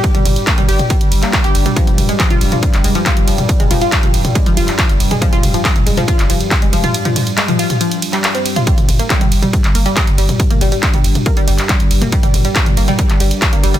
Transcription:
<<
  \new Staff \with { instrumentName = "Synth arpeggio sound" } { \clef bass \time 4/4 \key f \dorian \tempo 4 = 139 r16 g16 r8 bes16 g16 g'16 r16 g16 r8 bes16 g16 g'16 r16 g16 | f16 r8 aes16 f16 f'16 r16 f16 r8 aes16 f16 f'16 r16 f16 r16 | r16 aes16 f16 f'16 r16 f16 r8 aes16 f16 f'16 r16 f16 r8 aes16 | f16 f'16 r16 f16 r8 aes16 f16 f'16 r16 f16 r8 aes16 f16 f'16 |
r16 f16 r8 aes16 f16 f'16 r16 f16 r8 g16 r16 c'16 r16 f'16 | g16 r8 bes16 g16 g16 r16 g16 r8 bes16 g16 g16 r16 g16 r16 | r16 bes16 g16 g16 r16 g16 r8 bes16 g16 g16 r16 g16 r8 bes16 | g16 g16 r16 g16 r8 bes16 g16 g16 r16 g16 r8 bes16 g16 g16 | }
  \new Staff \with { instrumentName = "Synth drone" } { \clef bass \time 4/4 \key f \dorian <g, g>1~ | <g, g>1~ | <g, g>1~ | <g, g>1~ |
<g, g>1 | <g, g>1~ | <g, g>1~ | <g, g>1 | }
  \new Staff \with { instrumentName = "Sub bass" } { \clef bass \time 4/4 \key f \dorian r16 g,,16 g,,16 r8 g,,16 g,,16 r8 g,,16 g,,16 r8 g,,16 g,,16 r16 | r16 f,,16 f,,16 r8 f,,16 f,,16 r8 f,,16 f,,16 r8 f,,16 f,,16 r16 | r16 f,,16 f,,16 r8 f,,16 f,,16 r8 f,,16 f,,16 r8 f,,16 f,,16 r16 | r16 f,,16 f,,16 r8 f,,16 f,,16 r8 f,,16 f,,16 r8 f,,16 f,,16 r16 |
r1 | r16 g,,16 g,,16 r8 g,,16 g,,16 r8 g,,16 g,,16 r8 g,,16 g,,16 r16 | r16 g,,16 g,,16 r8 g,,16 g,,16 r8 g,,16 g,,16 r8 g,,16 g,,16 r16 | r16 g,,16 g,,16 r8 g,,16 g,,16 r8 g,,16 g,,16 r8 g,,16 g,,16 r16 | }
  \new DrumStaff \with { instrumentName = "Drums" } \drummode { \time 4/4 <hh bd cymr>16 <hh toml>16 <hho cymr toml>16 hh16 <hc hh bd cymr>16 <hh toml>16 <hho cymr>16 <hh toml>16 <hh bd cymr>16 hh16 <hho cymr>16 <hc hh>16 <hc hh bd cymr>16 hh16 <hho cymr>16 <hh toml>16 | <hh bd cymr>16 <hh toml>16 <hho cymr toml>16 hh16 <hc hh bd cymr>16 <hh toml>16 <hho cymr>16 <hh toml>16 <hh bd cymr>16 <hc hh>16 <hho cymr>16 hh16 <hc hh bd cymr>16 hh16 <hho cymr>16 <hh toml>16 | <hh bd cymr>16 <hh toml>16 <hho cymr toml>16 hh16 <hc hh bd cymr>16 <hh toml>16 <hho cymr>16 <hh toml>16 <hh bd cymr>16 hh16 <hho cymr>16 <hc hh>16 <hc hh bd cymr>16 hh16 <hho cymr>16 <hh toml>16 | <hh bd cymr>16 <hh toml>16 <hho cymr toml>16 hh16 <hc hh bd cymr>16 <hh toml>16 <hho cymr>16 <hh toml>16 <hh bd cymr>16 <hc hh>16 <hho cymr>16 hh16 <hc hh bd cymr>16 hh16 <hho cymr>16 <hh toml>16 |
<hh cymr>16 <hh toml>16 <hho cymr toml>16 hh16 <hc hh cymr>16 <hh toml>16 <hho cymr>16 <hh toml>16 <hh cymr>16 hh16 <hho cymr>16 <hc hh>16 <hc hh cymr>16 hh16 <hho cymr>16 <hh toml>16 | <hh bd cymr>16 <hh toml>16 <hho cymr toml>16 hh16 <hc hh bd cymr>16 <hh toml>16 <hho cymr>16 <hh toml>16 <hh bd cymr>16 <hc hh>16 <hho cymr>16 hh16 <hc hh bd cymr>16 hh16 <hho cymr>16 <hh toml>16 | <hh bd cymr>16 <hh toml>16 <hho cymr toml>16 hh16 <hc hh bd cymr>16 <hh toml>16 <hho cymr>16 <hh toml>16 <hh bd cymr>16 hh16 <hho cymr>16 <hc hh>16 <hc hh bd cymr>16 hh16 <hho cymr>16 <hh toml>16 | <hh bd cymr>16 <hh toml>16 <hho cymr toml>16 hh16 <hc hh bd cymr>16 <hh toml>16 <hho cymr>16 <hh toml>16 <hh bd cymr>16 <hc hh>16 <hho cymr>16 hh16 <hc hh bd cymr>16 hh16 <hho cymr>16 <hh toml>16 | }
>>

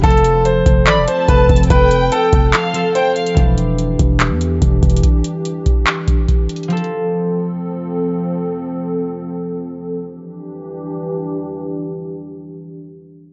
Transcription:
<<
  \new Staff \with { instrumentName = "Violin section" } { \time 4/4 \key e \phrygian \tempo 4 = 144 r2 b''8 a''4. | g''2 f''4 g''8 f''8 | r1 | r1 |
r1 | r1 | r1 | r1 | }
  \new Staff \with { instrumentName = "Grand piano" } { \time 4/4 \key e \phrygian a'4 c''4 d''8 c''8 b'8 r8 | b'4 a'2 c''8 r8 | r1 | r1 |
r1 | r1 | r1 | r1 | }
  \new Staff \with { instrumentName = "Analog synth pad" } { \time 4/4 \key e \phrygian <f c' a'>1~ | <f c' a'>1 | <e d' g'>1~ | <e d' g'>1 |
<f c' a'>1~ | <f c' a'>1 | <e d' g'>1~ | <e d' g'>1 | }
  \new Staff \with { instrumentName = "Harp" } { \time 4/4 \key e \phrygian <f c' a'>1~ | <f c' a'>2~ <f c' a'>8 <f c' a'>4. | <e d' g'>1~ | <e d' g'>1 |
<f c' a'>1~ | <f c' a'>2~ <f c' a'>8 r4. | r1 | r1 | }
  \new Staff \with { instrumentName = "808-style bass" } { \clef bass \time 4/4 \key e \phrygian f,,4. f,,8 a,,16 f,,16 r8 f,,8 f,,8 | f,,4 r8 f,,8 r2 | e,,4. e,,8. e,8. e,,8 e,,8 | r1 |
r1 | r1 | r1 | r1 | }
  \new DrumStaff \with { instrumentName = "Drums" } \drummode { \time 4/4 \tuplet 3/2 { <hh bd>16 hh16 hh16 hh16 r16 r16 } hh8 <hh bd>8 <hc hh>8 hh8 \tuplet 3/2 { <hh bd>16 r16 r16 <hh bd>16 hh16 hh16 } | <hh bd>8 hh8 hh8 <hh bd>8 <hc hh>8 hh8 hh8 hh16 hh16 | <hh bd>8 hh8 hh8 <hh bd>8 <hc hh>8 hh8 \tuplet 3/2 { <hh bd>16 r16 r16 <hh bd>16 hh16 hh16 } | <hh bd>8 hh8 hh8 <hh bd>8 <hc hh>8 <hh bd>8 \tuplet 3/2 { <hh bd>16 r16 r16 hh16 hh16 hh16 } |
\tuplet 3/2 { hh16 hh16 hh16 r16 r16 r16 } r4 r4 r4 | r4 r4 r4 r4 | r4 r4 r4 r4 | r4 r4 r4 r4 | }
>>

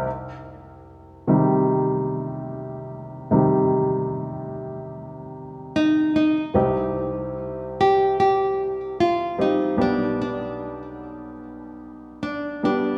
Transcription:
<<
  \new Staff \with { instrumentName = "Nylon-string guitar" } { \time 4/4 \key c \minor \tempo 4 = 74 r1 | r2. ees'8 ees'8~ | ees'4 r8 g'8 g'4 f'8 ees'8 | d'8 d'2 r8 d'8 d'8 | }
  \new Staff \with { instrumentName = "Grand piano" } { \time 4/4 \key c \minor r1 | r1 | <g c' ees' g'>2 r4. <g c' ees' g'>8 | <g b d' g'>2 r4. <g b d' g'>8 | }
  \new Staff \with { instrumentName = "Grand piano" } { \clef bass \time 4/4 \key c \minor r4. <c ees g>2~ <c ees g>8 | <c ees g>1 | <c, c>1 | <b,, b,>1 | }
>>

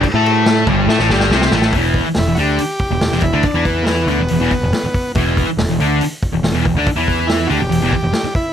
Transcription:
<<
  \new Staff \with { instrumentName = "Transistor combo organ" } { \time 4/4 \key e \minor \tempo 4 = 140 r1 | r4 e'8 <fis' g'>2 e'8 | d'8 b8 <ais b>2. | r1 |
r4 e'8 <fis' g'>2 e'8 | }
  \new Staff \with { instrumentName = "Distorted electric guitar" } { \clef bass \time 4/4 \key e \minor r16 <a a'>4~ <a a'>16 <g, g>8 <a a'>16 <a, a>16 <g, g>8 <c c'>8 <a, a>8 | <e, e>8. r16 e,16 e,16 <d d'>8 r8. e,16 e,16 <e, e>16 e,16 <d d'>16 | r16 <e e'>4~ <e e'>16 <d d'>16 e,16 e,16 <e, e>16 r16 e,16 r4 | <e, e>8. r16 e,16 e,16 <d d'>8 r8. e,16 e,16 <e, e>16 e,16 <d d'>16 |
r16 <e e'>4~ <e e'>16 <d d'>16 e,16 e,16 <e, e>16 r16 e,16 r4 | }
  \new Staff \with { instrumentName = "Picked electric bass" } { \clef bass \time 4/4 \key e \minor r16 a,4~ a,16 g,,8 a,16 a,,16 g,,8 c,8 a,,8 | e,,8. r16 e,,16 e,,16 d,8 r8. e,,16 e,,16 e,,16 e,,16 d,16 | r16 e,4~ e,16 d,16 e,,16 e,,16 e,,16 r16 e,,16 r4 | e,,8. r16 e,,16 e,,16 d,8 r8. e,,16 e,,16 e,,16 e,,16 d,16 |
r16 e,4~ e,16 d,16 e,,16 e,,16 e,,16 r16 e,,16 r4 | }
  \new DrumStaff \with { instrumentName = "Drums" } \drummode { \time 4/4 <cymc bd>8 cymc8 <cymc sn>8 <cymc bd>8 sn16 sn16 sn16 sn16 sn16 sn16 sn16 sn16 | <hho bd>8 <hho bd>8 <hho sn>8 hho8 hho8 <hho bd>8 <hho sn>16 sn16 <hho bd>8 | <hho bd>8 <hho bd>8 <hho sn>8 hho8 hho8 <hho bd>8 <hho sn>8 <hho bd>8 | <hho bd>8 <hho bd>8 <hho sn>8 hho8 hho8 <hho bd>8 <hho sn>8 <hho bd>8 |
<hho bd>8 <hho bd>8 <hho sn>8 hho8 hho8 <hho bd>8 <hho sn>8 <hho bd>8 | }
>>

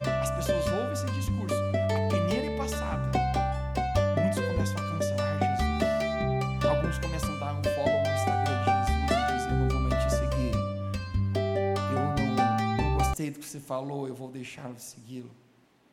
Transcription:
<<
  \new Staff \with { instrumentName = "Nylon-string guitar" } { \time 4/4 \key c \lydian \tempo 4 = 146 e''4 d''4. r4 d''8 | e''4 d''4. r4 fis''8 | g''8 a''8 fis''8 d''8 e''8 <b' c''>8 c''4 | d''4 fis''4 e''4. r8 |
d''8 c''2 d''8 e''4 | fis''4 g''4 fis''4. r8 | e''8 d''2 r4 e''8 | d''4 fis''4 g''4 a''8 g''8 | }
  \new Staff \with { instrumentName = "Cuban tres" } { \time 4/4 \key c \lydian d'4 c''8 d'4 c''4 d''8~ | d''8 a'8 d''8 a'4 d'4 c''8 | d'4 c''8 d'4 c''4 d''8 | r8 d'4 g'8 d'8 g'4 d''8 |
d'4 c''8 d''4 c''4 g'8~ | g'8 d'4 g'8 d'8 g'4 d''8 | d'4 c''8 d''4 c''4 g'8~ | g'8 d'4 g'8 d'8 g'4 d''8 | }
  \new Staff \with { instrumentName = "Upright bass" } { \clef bass \time 4/4 \key c \lydian c,4. g,4. g,4~ | g,4. d,4. c,4~ | c,4. g,4. g,4~ | g,4. d,4. c,4~ |
c,4. g,4 fis,8 g,4~ | g,4. d,4. c,4~ | c,4. g,4 fis,8 g,4~ | g,4. a,4. c,4 | }
>>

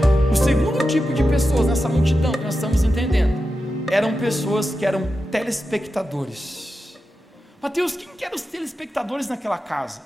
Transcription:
<<
  \new Staff \with { instrumentName = "FM electric piano" } { \time 4/4 \key c \minor \tempo 4 = 78 <g' d''>8 <ees' c''>8 <ees' bes'>8 <c' aes'>8 <bes g'>4. r8 | <a fis'>4. <c' a'>2 <c' a'>8 | <f' c''>8 <d' bes'>8 <f' d''>8 <ees' c''>8 <d' bes'>4. r8 | }
  \new Staff \with { instrumentName = "FM electric piano" } { \time 4/4 \key c \minor r8 <ees bes d'>8 r2. | r4. <fis c' ees'>8 r2 | r4. <f bes d'>4. <e b dis'>4 | }
  \new Staff \with { instrumentName = "Ambient pad" } { \clef bass \time 4/4 \key c \minor << { c'1~ | c'1 | <bes f'>2. <e b>4 | } \\ { <c ees>1 | <d fis>1 | <f g>2. <b, gis>4 | } >> }
  \new Staff \with { instrumentName = "Fingered electric bass" } { \clef bass \time 4/4 \key c \minor c,4 r8 c,4 ees,8 r8 ees,8 | r1 | r1 | }
  \new DrumStaff \with { instrumentName = "Drums" } \drummode { \time 4/4 <hh bd>8 hh8 <hh ss>4 hh4 <hh ss>8 <hh bd>8 | bd4 ss4 r8 bd8 ss4 | r4 ss4 r4 r4 | }
>>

